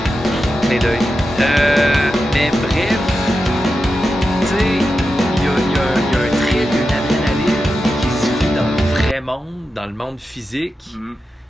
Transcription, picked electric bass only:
X:1
M:4/4
L:1/8
Q:1/4=158
K:F#m
V:1 name="Picked electric bass" clef=bass
E,,, E,,, D,, D,, E,,, E,,, E,,, E,,, | E,,, E,,, D,, D,, E,,, E,,, E,,, F,,, | F,,, F,,, E,, E,, F,,, F,,, F,,, F,,, | F,,, F,,, E,, E,, F,,, F,,, F,,, C,, |
D,, D,, B,, B,, D,, D,, D,, D,, | D,, D,, B,, B,, D,, D,, D,, D,, |]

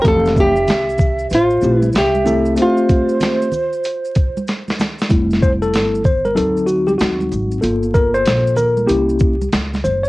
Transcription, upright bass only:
X:1
M:4/4
L:1/8
Q:"Swing 16ths" 1/4=95
K:F
V:1 name="Upright bass" clef=bass
F,,,2 C,,2 A,,, B,,, C,,2 | z8 | F,,,2 G,,,2 D,,2 _E,, _A,,, | G,,,2 B,,,2 C,,2 _D,, _G,,, |]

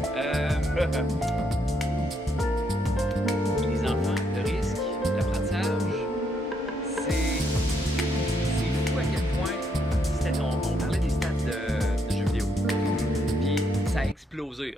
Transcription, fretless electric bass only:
X:1
M:4/4
L:1/16
Q:"Swing 16ths" 1/4=102
K:Dm
V:1 name="Fretless electric bass" clef=bass
z2 D,,3 D,,3 A,,,3 D,,3 z D,, | z2 G,,3 G,,3 D,,3 G,,3 z G,, | z2 G,,3 G,,3 z8 | z2 D,,3 D,,3 A,,,3 D,,3 z D,, |
z2 D,,3 D,,3 A,,,3 D,,3 z D,, | z2 G,,3 G,,3 D,,3 G,,3 z G,, |]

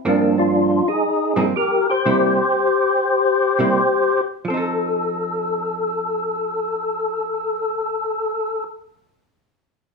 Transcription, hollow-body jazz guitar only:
X:1
M:4/4
L:1/8
Q:"Swing" 1/4=87
K:Fmix
V:1 name="Hollow-body jazz guitar"
[G,,F,B,C]3 z2 [G,,F,B,C] z2 | [C,G,B,=E] z4 [C,G,B,E] z2 | [F,CEA]8- | [F,CEA]8 |]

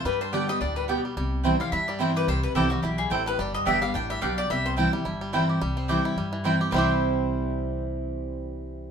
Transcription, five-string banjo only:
X:1
M:4/4
L:1/8
Q:"Swing" 1/4=216
K:C
V:1 name="Five-string banjo"
G, D G G, D G, B, G, | G,2 E G, E G, E G | G,2 G G, E G, C G, | G, B, D G, D G, D G |
G, C E G, E G, E G | G, C G E G, E, E G | [G,CEG]8- | [G,CEG]8 |]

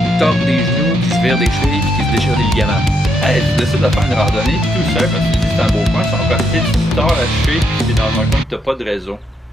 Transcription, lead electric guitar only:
X:1
M:4/4
L:1/16
Q:1/4=170
K:Dm
V:1 name="Lead electric guitar"
f2 ^c8 z2 f2 g2- | g2 a4 g4 b2 a2 g2- | g2 d8 z2 f2 g2- | g2 a2 e3 f e8- |
e12 z4 | z16 |]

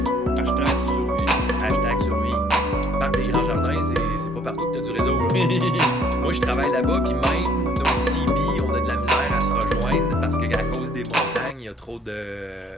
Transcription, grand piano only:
X:1
M:4/4
L:1/8
Q:1/4=146
K:Bm
V:1 name="Grand piano"
[Bb] [ee'] [dd'] [cc'] [Bb] [cc'] [Bb]2 | [cc'] [Bb] [cc'] [dd'] [Bb] [cc'] [cc']2 | [Bb] [ee'] [dd'] [cc']3 [Bb]2 | [cc'] [^A^a] [Bb] [cc'] [Bb] [cc'] [cc']2 |
[Bb] [ee'] [dd'] [cc'] [Bb] [cc'] [Bb]2 | [cc'] [Bb] [cc'] [dd'] [Bb] [cc'] [cc']2 | [Bb] [ee'] [dd'] [cc']3 [Bb]2 |]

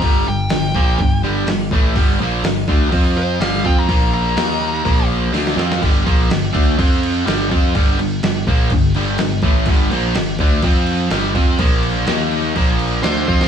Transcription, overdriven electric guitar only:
X:1
M:4/4
L:1/8
Q:1/4=125
K:Gm
V:1 name="Overdriven electric guitar" clef=bass
[G,,D,G,] [G,,D,] [G,,D,] [B,,F,B,] [G,,D,] [G,,D,G,] [G,,D,] [A,,=E,A,] | [G,,D,G,] [B,,F,B,] [G,,D,] [D,A,D] [F,CF]2 [G,,D,G,] [F,CF] | [B,,F,B,]2 [E,B,E]2 [B,,F,B,]2 [D,A,D] [F,CF] | [G,,D,G,] [B,,F,B,] [G,,D,] [D,A,D] [F,CF]2 [G,,D,G,] [F,CF] |
[G,,D,G,] [G,,D,] [G,,D,] [B,,F,B,] [G,,D,] [G,,D,G,] [G,,D,] [A,,=E,A,] | [G,,D,G,] [B,,F,B,] [G,,D,] [D,A,D] [F,CF]2 [G,,D,G,] [F,CF] | [B,,F,B,]2 [E,B,E]2 [B,,F,B,]2 [D,A,D] [F,CF] |]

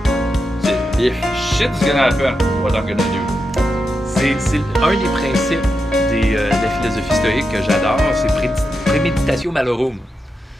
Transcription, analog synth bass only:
X:1
M:4/4
L:1/8
Q:1/4=102
K:Bbm
V:1 name="Analog synth bass" clef=bass
B,,,3 B,,,2 A,,, A,,, F,,, | G,,,3 G,,, A,,,2 C,, A,,, | B,,,3 B,,,2 A,,, A,,, F,,, | G,,,3 G,,, G,,,2 B,,, D,, |]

